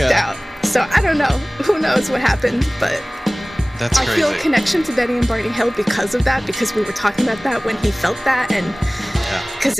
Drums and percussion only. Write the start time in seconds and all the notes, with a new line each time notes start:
0.17 shaker
0.34 shaker
0.63 snare, ride bell, shaker
0.97 kick, shaker
1.14 snare
1.30 kick, ride bell, shaker
1.64 shaker
1.80 snare, shaker
1.96 snare, ride bell, shaker
2.12 shaker
2.28 kick, shaker
2.45 snare, shaker
2.61 kick, ride bell, shaker
2.79 shaker
2.95 shaker
3.12 shaker
3.26 snare, ride bell, shaker
3.44 shaker
3.59 kick, shaker
3.76 shaker
3.92 kick, crash, shaker
4.26 shaker
4.42 shaker
4.57 snare, ride bell, shaker
4.91 shaker
5.22 kick, ride bell, shaker
5.40 shaker
5.57 shaker
5.87 snare, ride bell, shaker
6.20 kick, shaker
6.37 snare
6.53 ride bell, shaker
6.86 shaker
7.02 shaker
7.18 snare, ride bell, shaker
7.51 shaker
7.68 snare
7.83 kick, ride bell, shaker
8.00 shaker
8.16 shaker
8.49 snare, ride bell, shaker
8.82 kick, shaker
8.99 snare
9.14 kick, crash, shaker
9.48 shaker
9.65 snare, shaker